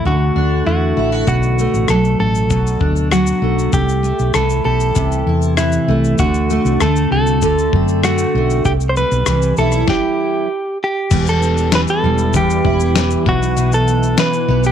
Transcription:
0.00 0.11 A2 medium
0.00 0.66 A3 soft
0.00 0.11 E4 medium
0.05 0.30 D2 medium
0.05 1.89 D3 medium
0.05 0.63 F#4 medium
0.36 0.61 D2 medium
0.36 2.80 D4 medium
0.66 0.91 E2 medium
0.66 1.59 A3 medium
0.66 1.24 E4 medium
0.66 1.09 F#4 medium
0.97 1.23 A1 medium
0.97 1.12 E4 medium
1.12 1.34 F#4 soft
1.27 1.65 B1 medium
1.27 2.49 B2 medium
1.27 1.90 F#4 medium
1.27 kick loud
1.27 shaker medium
1.43 shaker soft
1.59 3.42 A3 medium
1.59 shaker soft
1.74 1.86 A1 medium
1.74 shaker soft
1.88 2.14 B1 medium
1.88 3.10 F#3 medium
1.88 2.19 A4 medium
1.88 cross-stick loud
1.88 shaker medium
2.05 shaker soft
2.20 2.51 A1 medium
2.20 3.79 F#4 medium
2.20 3.08 A4 medium
2.35 shaker soft
2.50 2.76 B1 medium
2.50 3.73 B2 medium
2.50 kick medium
2.50 shaker medium
2.67 shaker soft
2.80 3.31 D2 medium
2.80 3.79 D4 medium
2.80 kick medium
2.96 shaker soft
3.11 3.79 F#3 medium
3.11 3.73 F#4 medium
3.11 cross-stick loud
3.11 shaker medium
3.27 shaker medium
3.42 3.67 B1 medium
3.42 4.03 A3 medium
3.59 shaker soft
3.73 4.11 C2 medium
3.73 4.34 G4 medium
3.73 kick loud
3.73 shaker medium
3.89 shaker soft
4.03 5.88 A3 medium
4.03 shaker soft
4.19 4.32 B1 medium
4.19 shaker soft
4.34 4.60 C2 medium
4.34 5.57 E3 medium
4.34 4.64 A4 medium
4.34 cross-stick loud
4.34 shaker medium
4.50 shaker soft
4.64 4.91 B1 medium
4.64 6.25 G4 medium
4.64 5.54 A4 medium
4.80 shaker soft
4.95 5.21 C2 medium
4.95 6.25 C3 medium
4.95 kick medium
4.95 shaker medium
5.12 shaker soft
5.26 5.77 E2 medium
5.26 6.25 E4 medium
5.42 shaker soft
5.57 6.19 E3 medium
5.57 6.15 E4 medium
5.57 cross-stick loud
5.57 shaker medium
5.72 shaker medium
5.88 6.13 C2 medium
5.88 6.50 A3 medium
6.04 shaker soft
6.18 6.57 D2 medium
6.18 7.42 D3 medium
6.18 6.81 F#4 medium
6.18 kick loud
6.18 shaker medium
6.34 shaker medium
6.50 6.80 A3 medium
6.50 shaker medium
6.65 6.78 C2 medium
6.65 shaker soft
6.80 7.06 D2 medium
6.80 8.03 A3 medium
6.80 7.11 A4 medium
6.80 cross-stick loud
6.80 shaker medium
6.96 shaker soft
7.11 7.42 C2 medium
7.11 8.72 F#4 medium
7.11 8.00 A4 medium
7.27 shaker medium
7.42 7.68 D2 loud
7.42 8.72 D3 medium
7.42 kick medium
7.42 shaker medium
7.59 shaker soft
7.73 8.24 F#2 medium
7.73 10.45 C4 medium
7.73 kick medium
7.88 shaker soft
8.04 8.34 A3 medium
8.04 8.65 F#4 medium
8.04 cross-stick loud
8.04 shaker medium
8.18 shaker medium
8.35 8.60 B1 medium
8.35 8.72 A3 medium
8.50 shaker soft
8.65 9.03 C2 medium
8.65 8.72 G4 medium
8.65 kick loud
8.65 shaker medium
8.81 shaker soft
8.89 8.96 C5 medium
8.96 10.45 G3 medium
8.96 9.54 B4 loud
8.96 shaker medium
9.12 9.24 B1 medium
9.12 shaker soft
9.26 9.52 C2 medium
9.26 10.45 E3 medium
9.26 cross-stick loud
9.26 shaker medium
9.42 shaker medium
9.57 9.83 B1 medium
9.57 10.45 E4 medium
9.57 9.89 A4 medium
9.57 shaker soft
9.72 cross-stick soft
9.72 shaker soft
9.88 10.77 G4 medium
9.88 kick loud
9.88 snare medium
10.84 11.29 G4 medium
11.11 11.84 E1 loud
11.11 12.33 E2 medium
11.11 13.24 E3 medium
11.11 13.24 G3 medium
11.11 14.72 B3 medium
11.11 13.24 G4 medium
11.11 kick loud
11.11 crash medium
11.11 shaker medium
11.26 11.75 A4 medium
11.26 shaker medium
11.42 shaker medium
11.58 shaker soft
11.72 12.95 E3 medium
11.72 11.80 B4 medium
11.72 snare loud
11.72 shaker medium
11.88 12.36 A4 loud
11.88 shaker soft
12.03 12.36 E1 medium
12.03 13.32 G3 medium
12.18 shaker soft
12.33 13.32 E2 medium
12.33 12.59 E2 loud
12.33 13.28 G4 medium
12.33 kick loud
12.33 shaker medium
12.50 shaker medium
12.65 13.15 E1 medium
12.65 14.72 E4 medium
12.65 kick medium
12.80 shaker soft
12.95 14.17 E3 medium
12.95 snare loud
12.95 shaker medium
13.11 shaker medium
13.26 14.14 B1 loud
13.26 13.55 B2 medium
13.26 14.72 E3 medium
13.26 13.74 F#4 medium
13.26 14.72 F#5 medium
13.26 kick loud
13.43 shaker soft
13.57 14.72 B2 medium
13.57 shaker medium
13.72 14.19 A4 medium
13.72 shaker medium
13.88 shaker medium
14.03 shaker soft
14.17 14.72 E3 medium
14.17 14.66 B4 medium
14.17 snare loud
14.17 shaker medium
14.33 shaker soft
14.48 14.72 B1 medium
14.48 14.72 B3 medium
14.64 14.72 G4 medium
14.64 shaker medium

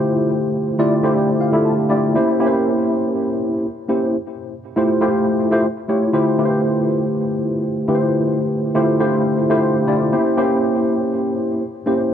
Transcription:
0.00 0.79 D3 medium
0.00 0.79 A3 medium
0.00 0.79 E4 medium
0.00 0.79 F4 medium
0.00 0.79 G4 medium
0.00 1.53 A4 medium
0.00 1.04 C5 medium
0.79 1.00 D3 medium
0.79 1.00 A3 medium
0.79 1.00 E4 medium
0.79 1.00 F4 medium
0.79 1.00 G4 medium
0.79 1.00 D5 medium
1.03 1.46 D3 medium
1.03 1.46 A3 medium
1.03 1.46 E4 medium
1.03 1.46 F4 medium
1.03 1.46 G4 medium
1.03 1.46 C5 medium
1.41 1.64 F5 medium
1.52 1.85 D3 medium
1.52 1.85 A3 medium
1.52 1.85 E4 medium
1.52 1.85 F4 medium
1.52 1.85 G4 medium
1.52 1.85 A4 medium
1.65 2.12 A5 medium
1.89 2.11 D3 medium
1.89 2.11 A3 medium
1.89 2.11 E4 medium
1.89 2.11 F4 medium
1.89 2.12 G4 medium
1.89 2.12 D5 medium
2.14 2.36 A#3 medium
2.14 2.37 C#4 medium
2.14 2.37 E4 medium
2.14 2.37 G4 medium
2.14 2.37 C5 medium
2.40 3.25 A#3 medium
2.40 3.25 C#4 medium
2.40 3.25 E4 medium
2.40 3.25 G4 medium
2.40 2.46 A#4 medium
2.47 3.29 C5 medium
3.88 4.14 A#3 medium
3.88 4.14 C#4 medium
3.88 4.14 E4 medium
3.88 4.14 G4 medium
3.88 4.15 C5 medium
4.76 4.98 A3 medium
4.76 4.98 E4 medium
4.76 4.98 F4 medium
4.76 4.98 G4 medium
4.76 4.99 C5 medium
5.01 5.44 A3 medium
5.01 5.44 E4 medium
5.01 5.44 F4 medium
5.01 5.44 G4 medium
5.01 5.45 C5 medium
5.51 5.64 A3 medium
5.51 5.64 E4 medium
5.51 5.64 F4 medium
5.51 5.64 G4 medium
5.51 5.65 C5 loud
5.88 6.10 A3 medium
5.88 6.10 E4 medium
5.88 6.10 F4 medium
5.88 6.11 G4 medium
5.88 6.11 C#5 medium
6.13 6.35 D3 medium
6.13 6.35 A3 medium
6.13 6.35 E4 medium
6.13 6.35 F4 medium
6.13 6.35 G4 medium
6.13 6.35 C5 medium
6.38 7.24 D3 medium
6.38 7.24 A3 medium
6.38 7.24 E4 medium
6.38 7.24 F4 medium
6.38 7.24 G4 medium
6.38 6.45 B4 medium
6.45 7.27 C5 medium
7.88 8.62 D3 medium
7.88 8.63 A3 medium
7.88 8.63 E4 medium
7.88 8.63 F4 medium
7.88 8.63 G4 medium
7.88 7.95 B4 medium
7.95 8.66 C5 medium
8.74 8.96 D3 medium
8.74 8.96 A3 medium
8.74 8.96 E4 medium
8.74 8.97 F4 medium
8.74 8.97 G4 medium
8.74 8.97 C5 medium
9.00 9.43 D3 medium
9.00 9.43 A3 medium
9.00 9.43 E4 medium
9.00 9.43 F4 medium
9.00 9.43 G4 medium
9.00 9.43 C5 medium
9.49 9.82 D3 medium
9.49 9.82 A3 medium
9.49 9.82 E4 medium
9.49 9.82 F4 medium
9.49 9.82 G4 medium
9.49 9.82 C5 medium
9.87 10.09 D3 medium
9.87 10.09 A3 medium
9.87 10.09 E4 medium
9.87 10.09 F4 medium
9.87 10.09 G4 medium
9.87 10.09 D5 medium
10.12 10.33 A#3 medium
10.12 10.34 C#4 medium
10.12 10.34 E4 medium
10.12 10.34 G4 medium
10.12 10.34 C5 medium
10.37 11.22 A#3 medium
10.37 11.22 C#4 medium
10.37 11.22 E4 medium
10.37 11.22 G4 medium
10.37 11.23 C5 medium
11.86 12.11 A#3 medium
11.86 12.11 C#4 medium
11.86 12.11 E4 medium
11.86 12.12 G4 medium
11.86 12.12 C5 medium

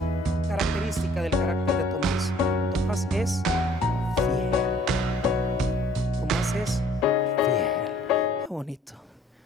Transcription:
0.00 0.19 E2 medium
0.00 1.35 E3 medium
0.00 1.34 D#4 medium
0.00 1.34 E4 medium
0.00 1.35 G#4 medium
0.00 1.35 B4 medium
0.25 0.55 E2 medium
0.25 closed hi-hat medium
0.25 floor tom medium
0.43 closed hi-hat soft
0.60 0.91 D#2 medium
0.60 kick loud
0.60 snare loud
0.60 clap medium
0.60 closed hi-hat medium
0.96 1.26 E2 medium
0.96 closed hi-hat medium
0.96 floor tom soft
1.32 1.91 F#2 medium
1.32 1.66 C#4 medium
1.32 1.66 F#4 medium
1.32 1.66 A#4 medium
1.32 1.66 C#5 medium
1.32 kick loud
1.32 closed hi-hat medium
1.67 2.35 C#4 medium
1.67 2.35 F#4 medium
1.67 2.35 A#4 medium
1.67 2.36 C#5 medium
1.67 closed hi-hat medium
1.67 floor tom medium
2.04 2.33 F#2 medium
2.04 kick loud
2.04 snare medium
2.04 clap medium
2.04 closed hi-hat medium
2.39 2.69 F#2 medium
2.39 3.74 C#4 medium
2.39 3.74 F#4 medium
2.39 3.74 A#4 medium
2.39 3.74 C#5 medium
2.39 closed hi-hat medium
2.39 floor tom medium
2.75 3.04 F#2 loud
2.75 kick medium
2.75 closed hi-hat medium
2.93 closed hi-hat medium
3.11 3.40 F#2 medium
3.11 closed hi-hat medium
3.11 floor tom medium
3.29 closed hi-hat soft
3.46 3.76 E2 medium
3.46 3.80 F#5 medium
3.46 kick loud
3.46 snare loud
3.46 clap medium
3.46 closed hi-hat medium
3.81 4.12 A#1 medium
3.81 4.15 A#5 medium
3.81 closed hi-hat medium
3.81 floor tom medium
4.17 4.76 B1 medium
4.17 5.21 B2 medium
4.17 4.51 D#4 medium
4.17 4.51 F#4 medium
4.17 4.51 B4 medium
4.17 4.51 C#5 medium
4.17 kick loud
4.17 closed hi-hat medium
4.52 5.20 D#4 medium
4.52 5.20 F#4 medium
4.52 5.20 B4 medium
4.52 5.20 C#5 medium
4.52 closed hi-hat medium
4.52 floor tom medium
4.88 5.18 B1 medium
4.88 kick loud
4.88 snare medium
4.88 clap medium
4.88 closed hi-hat medium
5.24 5.54 B1 medium
5.24 6.58 D#4 medium
5.24 6.59 F#4 medium
5.24 6.59 B4 medium
5.24 6.59 C#5 medium
5.24 closed hi-hat medium
5.24 floor tom medium
5.59 5.89 B1 loud
5.59 kick loud
5.59 closed hi-hat medium
5.95 6.25 B1 medium
5.95 closed hi-hat medium
6.13 closed hi-hat soft
6.31 6.61 A#1 medium
6.31 kick loud
6.31 snare loud
6.31 clap medium
6.31 closed hi-hat medium
6.66 6.97 B1 medium
6.66 closed hi-hat medium
6.66 floor tom medium
7.02 8.06 C#3 medium
7.02 7.36 D#4 medium
7.02 7.36 G#4 medium
7.02 7.36 C#5 medium
7.02 7.37 D#5 medium
7.37 8.05 D#4 medium
7.37 8.05 G#4 medium
7.37 8.06 C#5 medium
7.37 8.06 D#5 medium
8.09 8.46 D#4 medium
8.09 8.46 G#4 medium
8.09 8.46 C#5 medium
8.09 8.46 D#5 medium

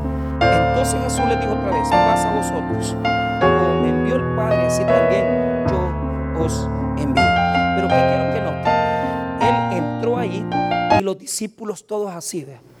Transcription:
0.00 3.39 D2 medium
0.04 0.64 C4 soft
0.41 1.02 A2 soft
0.41 1.13 C5 medium
0.41 1.13 D5 medium
0.41 1.16 F5 loud
0.80 1.40 C4 soft
1.18 1.55 A#3 soft
1.18 1.74 G5 medium
1.53 2.15 C4 soft
1.72 1.92 A#5 medium
1.92 2.54 F3 soft
1.92 3.02 D5 medium
1.92 3.02 F5 medium
1.92 3.05 A5 loud
2.33 2.92 C4 soft
2.70 3.29 A2 soft
3.05 3.43 C4 soft
3.05 3.43 F5 medium
3.41 5.63 E2 medium
3.41 4.51 F#4 medium
3.41 4.51 G#4 medium
3.41 4.55 C#5 medium
3.80 4.41 B3 soft
4.18 4.77 B2 soft
4.51 5.14 B3 soft
4.51 4.90 D#5 medium
4.88 5.29 A#3 soft
4.88 7.14 B4 medium
4.88 7.14 C#5 medium
4.88 7.18 E5 medium
5.27 5.66 B3 soft
5.66 7.15 D2 medium
6.02 6.65 C4 soft
6.40 7.04 A2 soft
6.81 7.19 C4 soft
7.17 9.36 F2 medium
7.17 7.37 F5 loud
7.36 7.56 G5 medium
7.55 8.15 C4 soft
7.55 7.92 F5 medium
7.90 8.50 C3 soft
7.90 8.62 C5 medium
7.90 8.62 D#5 medium
7.90 8.65 G5 loud
8.28 8.88 C4 soft
8.65 9.04 A#3 soft
8.65 9.37 D#5 medium
8.65 9.37 F5 medium
8.65 9.40 A5 medium
9.03 9.40 C4 soft
9.41 10.88 A#2 medium
9.41 10.49 F5 medium
9.41 10.50 G5 medium
9.41 10.53 A#5 medium
9.78 10.38 D4 soft
10.16 10.77 F3 soft
10.52 10.92 D4 soft
10.52 10.72 G5 medium
10.71 10.90 F5 medium
10.90 11.00 G#2 medium
10.90 11.00 D#5 medium
10.90 11.00 F5 medium
10.90 11.00 G#5 medium

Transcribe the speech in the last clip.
Entonces Jesús les dijo otra vez, paz a vosotros. Como me envió el Padre, así también yo os envío. Pero ¿qué quiero que note? Él entró ahí y los discípulos todos así,